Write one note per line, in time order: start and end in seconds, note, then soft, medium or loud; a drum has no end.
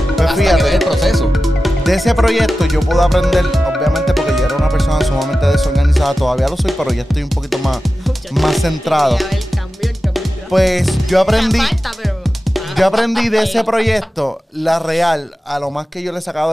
0.00 0.12 F#1 medium
0.00 0.15 C#5 loud
0.09 0.15 D#4 medium
0.09 high woodblock medium
0.18 0.26 C#2 medium
0.18 0.25 A4 loud
0.18 0.28 E5 loud
0.18 kick loud
0.18 closed hi-hat medium
0.30 0.33 E4 loud
0.30 high woodblock medium
0.39 0.83 D#5 loud
0.39 0.50 E5 medium
0.39 kick loud
0.51 0.57 A1 medium
0.51 0.57 E4 loud
0.60 0.67 E5 medium
0.60 kick loud
0.60 closed hi-hat medium
0.60 high woodblock medium
0.72 0.78 F#1 medium
0.72 0.75 E4 medium
0.72 closed hi-hat soft
0.81 1.65 C#5 loud
0.81 0.85 E5 loud
0.81 snare loud
0.81 high woodblock medium
0.93 0.98 B4 medium
0.93 kick loud
0.93 closed hi-hat medium
1.02 1.10 F#1 loud
1.02 1.09 E4 medium
1.02 closed hi-hat medium
1.14 1.22 E4 medium
1.14 kick loud
1.14 closed hi-hat medium
1.14 high woodblock medium
1.23 1.60 F#1 medium
1.23 1.30 D#4 medium
1.35 1.40 A4 loud
1.35 kick loud
1.35 closed hi-hat soft
1.35 high woodblock medium
1.44 1.48 E4 loud
1.44 closed hi-hat medium
1.56 1.64 E5 medium
1.65 1.80 F#1 medium
1.65 1.72 E4 loud
1.65 kick loud
1.65 snare loud
1.65 high woodblock soft
1.77 1.82 E5 medium
1.86 1.90 E4 medium
1.86 kick loud
1.86 closed hi-hat medium
1.86 high woodblock medium
1.98 2.01 E5 loud
2.07 2.14 B4 medium
2.07 kick loud
2.19 2.25 B1 medium
2.19 2.24 E4 medium
2.19 high woodblock medium
2.28 2.39 E4 medium
2.28 closed hi-hat medium
2.40 2.45 D#4 medium
2.40 kick loud
2.40 closed hi-hat soft
2.40 high woodblock medium
2.49 2.56 A4 loud
2.49 snare loud
2.61 2.64 E4 loud
2.61 kick loud
2.61 closed hi-hat medium
2.70 2.78 F#1 loud
2.70 closed hi-hat medium
2.70 high woodblock soft
2.82 kick loud
2.82 closed hi-hat medium
2.91 3.28 F#1 medium
2.91 3.00 B4 medium
2.91 high woodblock medium
3.03 closed hi-hat soft
3.12 3.55 C#5 loud
3.12 kick loud
3.12 closed hi-hat medium
3.24 closed hi-hat soft
3.24 high woodblock soft
3.33 3.48 F#1 medium
3.33 kick loud
3.33 snare loud
3.45 high woodblock medium
3.54 3.62 C#2 medium
3.54 3.76 E5 loud
3.54 kick loud
3.54 closed hi-hat medium
3.75 4.16 C#5 loud
3.75 high woodblock soft
3.86 3.93 A1 loud
3.86 kick loud
3.96 closed hi-hat medium
3.96 high woodblock medium
4.07 4.14 F#1 medium
4.07 kick loud
4.07 closed hi-hat soft
4.17 4.56 D#5 loud
4.17 snare loud
4.28 kick loud
4.28 closed hi-hat soft
4.28 high woodblock soft
4.38 4.46 F#1 loud
4.38 closed hi-hat medium
4.50 closed hi-hat medium
4.50 high woodblock medium
4.59 4.96 F#1 medium
4.59 5.02 C#5 loud
4.59 kick loud
4.71 closed hi-hat soft
4.80 kick loud
4.80 closed hi-hat medium
4.80 high woodblock soft
4.91 closed hi-hat soft
5.01 5.16 F#1 medium
5.01 5.23 D#5 loud
5.01 kick loud
5.01 snare loud
5.01 high woodblock medium
5.22 5.42 E5 loud
5.22 closed hi-hat medium
5.33 kick loud
5.33 high woodblock soft
5.43 5.51 F#2 loud
5.43 5.82 C#5 medium
5.54 5.68 E1 loud
5.54 kick loud
5.54 high woodblock medium
5.64 closed hi-hat medium
5.75 6.01 C#2 loud
5.75 kick loud
5.75 closed hi-hat soft
5.85 high woodblock soft
5.96 snare loud
5.96 closed hi-hat soft
6.06 closed hi-hat medium
6.17 kick loud
6.17 closed hi-hat soft
6.38 kick loud
6.38 closed hi-hat soft
6.48 closed hi-hat medium
6.59 kick loud
6.59 closed hi-hat soft
6.68 snare loud
6.89 kick loud
6.89 closed hi-hat medium
7.10 kick loud
7.31 kick loud
7.31 closed hi-hat medium
7.43 closed hi-hat soft
7.52 snare loud
7.64 kick loud
7.64 closed hi-hat soft
7.73 closed hi-hat medium
7.85 kick loud
7.85 closed hi-hat soft
8.06 kick loud
8.06 closed hi-hat soft
8.15 closed hi-hat medium
8.27 closed hi-hat soft
8.36 kick loud
8.36 snare soft
8.39 snare medium
8.42 snare medium
8.45 snare medium
8.48 snare medium
8.50 snare medium
8.53 snare medium
8.55 kick loud
8.55 snare loud
8.55 closed hi-hat medium
8.99 closed hi-hat medium
9.11 kick loud
9.11 closed hi-hat soft
9.20 snare loud
9.32 kick loud
9.32 closed hi-hat soft
9.41 closed hi-hat medium
9.53 kick medium
9.53 closed hi-hat soft
9.74 closed hi-hat soft
9.83 kick loud
9.83 closed hi-hat medium
9.95 closed hi-hat soft
10.04 kick loud
10.16 snare loud
10.25 kick medium
10.25 closed hi-hat medium
10.58 kick medium
10.67 closed hi-hat medium
10.79 kick soft
10.79 closed hi-hat soft
10.81 kick medium
10.83 kick medium
10.86 kick medium
10.86 snare loud
10.88 kick medium
10.91 kick medium
10.94 kick medium
10.97 kick loud
10.97 closed hi-hat soft
11.00 kick medium
11.09 closed hi-hat medium
11.30 kick loud
11.30 closed hi-hat medium
11.42 closed hi-hat soft
11.51 kick loud
11.51 closed hi-hat medium
11.63 closed hi-hat soft
11.67 closed hi-hat soft
11.72 kick loud
11.72 closed hi-hat soft
11.78 closed hi-hat soft
11.84 closed hi-hat soft
11.93 closed hi-hat medium
12.05 kick loud
12.05 closed hi-hat soft
12.26 kick loud
12.26 closed hi-hat soft
12.35 closed hi-hat medium
12.47 kick loud
12.47 closed hi-hat soft
12.56 snare loud
12.68 closed hi-hat soft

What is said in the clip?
Pues hasta que ve fíjate, el proceso. De ese proyecto yo pude aprender, obviamente porque yo era una persona sumamente desorganizada, todavía lo soy, pero ya estoy un poquito más, Muchacho, más centrado. el cambio, el cambio. Pues yo aprendí, falta, pero va. yo aprendí de ese proyecto, la real, a lo más que yo le he sacado